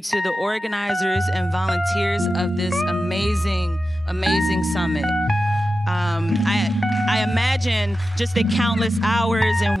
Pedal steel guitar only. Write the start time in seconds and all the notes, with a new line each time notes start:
0.13 A#5
0.89 F#5
1.69 F5
2.72 D#5
4.26 A#5
5.03 F#5
5.30 G#5
6.83 F#5
9.42 A#5
9.66 G#5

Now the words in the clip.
to the organizers and volunteers of this amazing, amazing summit. Um, I, I imagine just the countless hours and